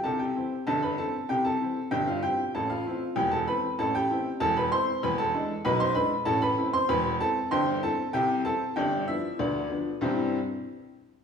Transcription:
X:1
M:2/4
L:1/16
Q:1/4=96
K:C
V:1 name="Upright piano"
[Aa] [Gg]3 [Aa] [Bb] [Aa]2 | [Gg] [Aa]3 [Gg] [Ff] [Gg]2 | [Aa] [Ff]3 [Gg] [Aa] [Bb]2 | [Aa] [Gg]3 [Aa] [Bb] [cc']2 |
[Bb] [Aa]3 [Bb] [cc'] [Bb]2 | [Aa] [Bb]2 [cc'] [Bb]2 [Aa]2 | [cgc']2 [Aa]2 [Geg]2 [Aa]2 | [Gdg]2 [Ee]2 [DBd]4 |
[C,,G,,E,G,CEe]2 z6 |]
V:2 name="Upright piano" clef=bass
[C,,C,]2 [E,CE]2 [G,,,G,,]2 [E,CE]2 | [C,,C,]2 [E,CE]2 [G,,,G,,]2 [E,CE]2 | [A,,,A,,]2 [E,CE]2 [E,,,E,,]2 [E,CE]2 | [A,,,A,,]2 [E,CE]2 [E,,,E,,]2 [E,CE]2 |
[E,,,E,,]2 [^G,DE]2 [B,,,B,,]2 [G,DE]2 | [A,,,A,,]2 [E,CE]2 [E,,,E,,]2 [E,CE]2 | [G,,,G,,]2 [E,CE]2 [C,,C,]2 [E,CE]2 | [G,,,G,,]2 [F,B,D]2 [D,,D,]2 [F,B,D]2 |
z8 |]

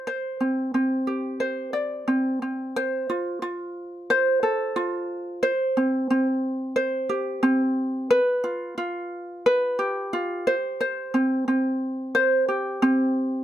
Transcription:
X:1
M:4/4
L:1/8
Q:"Swing 16ths" 1/4=89
K:Flyd
V:1 name="Ukulele"
c C C G c d C C | c F F2 c A F2 | c C C2 c G C2 | B F F2 B G F c |
c C C2 c G C2 |]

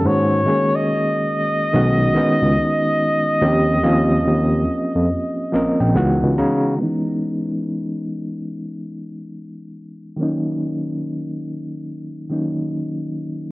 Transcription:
X:1
M:4/4
L:1/16
Q:"Swing 16ths" 1/4=71
K:C#dor
V:1 name="Flugelhorn"
c3 d12- d- | d12 z4 | z16 | z16 |]
V:2 name="Reed electric piano"
z16 | z8 z2 d =g f2 a2 | z16 | z16 |]
V:3 name="Reed electric piano"
[D,G,A,CF]2 [D,G,A,CG]6 [D,G,B,CF]2 [D,G,B,CD]6 | [^E,A,^B,C=G]2 [E,A,B,C^E]6 z2 [E,A,B,CA]2 [=E,^G,=B,DF]4 | [D,E,G,B,CD]16 | [D,F,A,CD]8- [D,F,A,CD]2 [D,F,A,CD]6 |]
V:4 name="Tine electric piano" clef=bass
G,,2 z6 B,,,2 z C,, z4 | D,,2 D,,2 D,,2 z ^E,, z2 A,,, A,,, C,, C,, C,2 | z16 | z16 |]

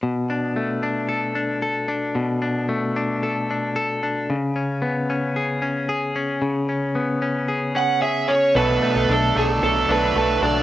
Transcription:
X:1
M:4/4
L:1/16
Q:1/4=113
K:Bdor
V:1 name="Lead electric guitar"
z16 | z16 | z16 | z8 z2 f2 e2 c2 |
B4 A2 G2 A2 B4 d2 |]
V:2 name="Clean electric guitar"
B,,2 D2 A,2 D2 A2 D2 A2 D2 | B,,2 D2 A,2 D2 A2 D2 A2 D2 | C,2 C2 B,2 C2 G2 C2 G2 C2 | C,2 C2 B,2 C2 G2 C2 G2 C2 |
[B,,A]2 A,2 D2 A,2 A2 D2 A,2 D2 |]
V:3 name="Overdriven electric guitar"
z16 | z16 | z16 | z16 |
[B,,F,A,DA]3 [A,DA]3 [F,A,DA]4 [F,A,DA]2 [F,A,DA]4 |]
V:4 name="Fingered electric bass" clef=bass
z16 | z16 | z16 | z16 |
B,,,2 z B,,, B,,,2 B,,,2 B,,,2 B,,,2 B,,,2 B,,,2 |]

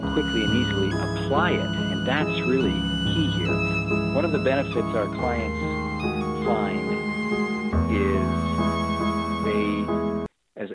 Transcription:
X:1
M:12/8
L:1/16
Q:3/8=47
K:G#phr
V:1 name="Violin"
f'4 g'2 f'4 e'2 f'4 e'2 e'4 c'2 | ^b4 d' c' b6 c'12 |]
V:2 name="Grand piano"
C,,2 G,,2 [G,EG]2 [G,EG]2 G,2 [G,EG]2 C,,2 G,,2 [G,EG]2 [G,EG]2 G,2 [G,EG]2 | D,,2 D,2 [G,FG]2 [G,FG]2 G,2 [G,FG]2 E,,2 E,2 [G,EG]2 [G,EG]2 G,2 [G,EG]2 |]
V:3 name="Cello" clef=bass
E,24 | G,24 |]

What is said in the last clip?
quickly and easily apply it. And that's really key here. One of the benefits our clients find is they, as,